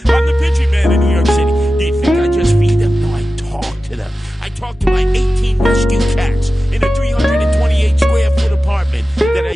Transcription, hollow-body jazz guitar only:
0.09 1.22 A#4 medium
1.28 2.07 G#4 medium
2.08 3.60 F4 medium
4.87 5.65 F#4 medium
5.65 6.82 A#4 medium
6.83 7.22 C#5 medium
7.24 7.84 D#5 medium
7.84 8.02 C#5 medium
8.02 9.22 C#5 medium
9.21 9.53 A#4 medium

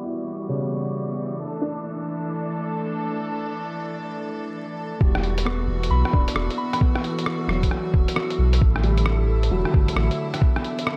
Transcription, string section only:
0.00 4.97 E3 medium
0.00 1.36 G3 medium
0.00 1.36 B3 medium
0.00 1.36 F#4 medium
1.40 4.97 A3 medium
1.40 4.97 D4 medium
1.40 4.97 A4 medium
5.02 10.96 E3 medium
5.02 8.59 B3 medium
5.02 8.58 F#4 medium
8.61 10.96 D3 medium
8.61 10.40 A3 medium
8.61 10.96 E4 medium
10.41 10.96 B3 medium

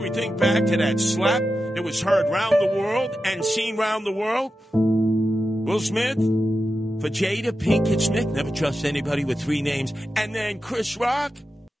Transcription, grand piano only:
0.00 0.42 A2 soft
0.00 0.43 A3 soft
0.00 0.44 C4 soft
0.00 0.44 D5 medium
0.42 1.64 A2 soft
0.42 1.64 G3 soft
0.42 1.64 E4 soft
0.42 1.24 C5 medium
1.25 2.12 C5 medium
2.10 2.50 D5 medium
2.51 3.41 D5 medium
3.40 6.62 A4 medium
4.73 6.12 A2 soft
4.73 6.12 A3 soft
4.73 6.12 E4 soft
6.17 6.62 A2 soft
6.17 6.63 A3 soft
6.17 6.63 E4 soft
7.66 11.09 A1 medium
7.66 11.06 A3 medium
7.66 11.09 G4 soft
7.72 11.12 C5 medium

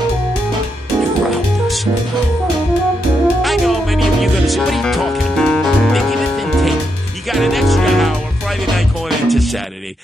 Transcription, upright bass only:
0.09 0.35 B1 medium
0.36 0.62 A1 medium
0.63 0.89 C#2 medium
0.89 1.15 D#2 medium
1.16 1.42 F2 medium
1.43 1.69 G2 medium
1.69 1.96 G#2 medium
1.97 2.22 A#2 loud
2.22 2.49 D#2 medium
2.49 2.75 F2 loud
2.76 3.03 F#2 medium
3.04 3.30 C#2 loud
3.30 3.57 A#1 medium
3.58 3.84 F1 medium
3.84 4.10 F#1 medium
4.11 4.37 A#1 loud
4.39 4.65 D#2 medium
4.65 4.91 C#2 medium
4.93 5.19 D#2 medium
5.19 5.45 F2 medium
5.46 5.72 F#2 medium
5.73 5.99 G#2 medium
5.99 6.25 F#2 medium
6.26 6.51 F2 medium
6.52 6.79 D#2 medium
6.79 7.06 F#2 medium
7.07 7.33 C#2 medium
7.34 7.44 A#1 loud
7.42 7.50 F#1 medium
7.51 7.60 D#1 medium
7.60 7.87 F#1 medium
7.87 8.14 G#1 loud
8.14 8.40 A#1 medium
8.40 8.66 F#1 medium
8.67 8.83 G#1 medium

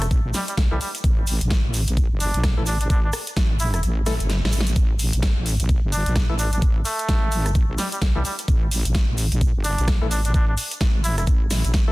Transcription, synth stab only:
0.71 0.76 E3 medium
0.71 0.76 A3 medium
0.71 0.76 E4 medium
0.71 0.76 A4 medium
2.57 2.63 E3 medium
2.57 2.63 A3 medium
2.57 2.63 E4 medium
2.57 2.63 A4 medium
4.06 4.14 E3 medium
4.06 4.14 A3 medium
4.06 4.14 E4 medium
4.06 4.14 A4 loud
6.29 6.35 E3 medium
6.29 6.35 A3 medium
6.29 6.35 E4 medium
6.29 6.35 A4 medium
8.16 8.21 E3 medium
8.16 8.21 A3 medium
8.16 8.21 E4 medium
8.16 8.21 A4 medium
10.02 10.07 E3 medium
10.02 10.07 A3 medium
10.02 10.07 E4 medium
10.02 10.07 A4 medium
11.88 11.91 E3 medium
11.88 11.91 A3 medium
11.88 11.91 E4 medium
11.88 11.91 A4 medium

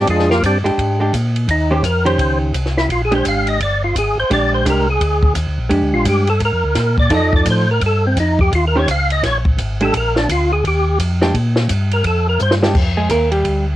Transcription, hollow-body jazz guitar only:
0.64 0.97 G#3 medium
0.64 0.98 D4 medium
0.64 0.98 G4 medium
1.00 1.11 G#3 medium
1.00 1.12 D4 medium
1.00 1.12 G4 medium
1.71 1.82 D#3 medium
1.71 1.82 C#4 medium
1.71 1.83 G4 medium
1.71 1.83 C5 medium
2.05 2.51 D#3 medium
2.05 2.51 C#4 medium
2.05 2.51 G4 medium
2.05 2.52 C5 medium
3.11 3.57 G#3 medium
3.11 3.57 D4 medium
3.11 3.57 G4 medium
4.30 4.64 G#3 medium
4.30 4.64 D4 medium
4.30 4.65 G4 medium
4.65 4.85 G#3 medium
4.65 4.85 D4 medium
4.65 4.86 G4 medium
5.69 6.23 G#3 medium
5.69 6.23 D4 medium
5.69 6.24 G4 medium
7.10 7.64 F3 medium
7.10 7.64 D#4 medium
7.10 7.65 A4 medium
7.10 7.65 D5 medium
8.75 8.87 D#3 medium
8.75 8.87 C#4 medium
8.75 8.87 G4 medium
8.75 8.88 C5 medium
9.81 9.92 G#3 medium
9.81 9.93 D4 medium
9.81 9.93 G4 medium
11.21 11.33 G#3 medium
11.21 11.33 D4 medium
11.21 11.34 G4 medium
12.63 12.74 G#3 medium
12.63 12.74 D4 medium
12.63 12.75 G4 medium
12.97 13.10 G#3 medium
12.97 13.10 G#4 medium
13.11 13.31 A#3 medium
13.11 13.32 A#4 medium
13.32 13.65 G3 medium
13.32 13.65 G4 medium

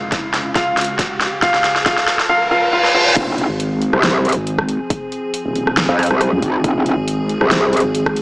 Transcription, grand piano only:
0.00 0.47 F4 medium
0.00 0.47 F5 medium
0.56 1.34 F4 medium
0.56 1.34 F5 medium
1.42 1.84 F4 medium
1.42 1.84 F5 loud
1.86 2.28 F4 medium
1.86 2.28 F5 loud
2.29 2.50 F4 medium
2.29 2.50 F5 loud
2.51 2.71 F4 medium
2.51 2.71 F5 loud
2.73 2.93 F4 medium
2.73 2.93 F5 loud
2.95 3.15 F4 medium
2.95 3.15 F5 loud

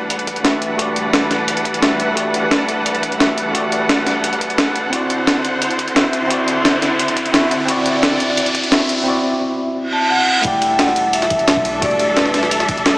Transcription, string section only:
0.00 4.89 E3 medium
0.00 4.89 G3 medium
0.00 4.89 D4 medium
0.00 9.03 A4 medium
0.00 4.89 B4 medium
0.00 9.03 F#5 medium
4.92 9.02 D3 medium
4.92 9.02 E4 medium
4.92 7.66 C5 medium
7.68 9.05 D5 medium
10.44 12.98 G3 medium
10.44 12.98 D4 medium
10.44 12.98 A4 medium
10.44 12.98 E5 medium

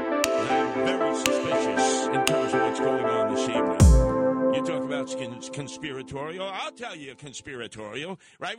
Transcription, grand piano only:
0.00 0.13 C4 medium
0.00 0.13 E4 medium
0.00 0.13 G4 medium
0.00 0.14 C5 medium
0.24 0.39 C4 medium
0.24 0.39 E4 medium
0.24 0.39 G4 medium
0.24 0.39 A4 medium
0.49 0.64 C4 medium
0.49 0.64 E4 medium
0.49 0.64 G4 medium
0.49 0.64 A4 loud
0.75 0.90 C4 medium
0.75 0.90 E4 medium
0.75 0.90 G4 medium
0.75 0.90 A4 medium
1.00 1.15 C4 medium
1.00 1.15 E4 medium
1.00 1.15 G4 medium
1.00 1.15 A4 medium
1.25 1.40 C4 medium
1.25 1.40 E4 medium
1.25 1.41 G4 medium
1.25 1.41 C5 medium
1.51 1.66 C4 medium
1.51 1.66 E4 medium
1.51 1.66 G4 medium
1.51 1.66 A4 loud
1.76 1.91 C4 medium
1.76 1.91 E4 medium
1.76 1.91 G4 medium
1.76 1.92 A4 loud
2.02 2.17 C4 medium
2.02 2.17 E4 medium
2.02 2.17 G4 medium
2.02 2.17 A4 medium
2.27 2.42 C4 medium
2.27 2.42 E4 medium
2.27 2.42 G4 medium
2.27 2.42 A4 medium
2.53 2.68 C4 medium
2.53 2.68 E4 medium
2.53 2.68 G4 medium
2.53 2.68 A4 loud
2.78 2.93 C4 medium
2.78 2.93 E4 medium
2.78 2.93 G4 medium
2.78 2.93 A4 medium
3.03 3.18 C4 medium
3.03 3.19 E4 medium
3.03 3.19 G4 medium
3.03 3.19 A4 medium
3.29 3.44 C4 medium
3.29 3.44 E4 medium
3.29 3.44 G4 medium
3.29 3.44 A4 medium
3.54 3.69 C4 medium
3.54 3.69 E4 medium
3.54 3.69 G4 medium
3.54 3.69 A4 loud
3.78 7.55 C4 medium
3.78 7.56 E4 medium
3.78 7.58 G4 medium
3.82 7.59 A4 medium

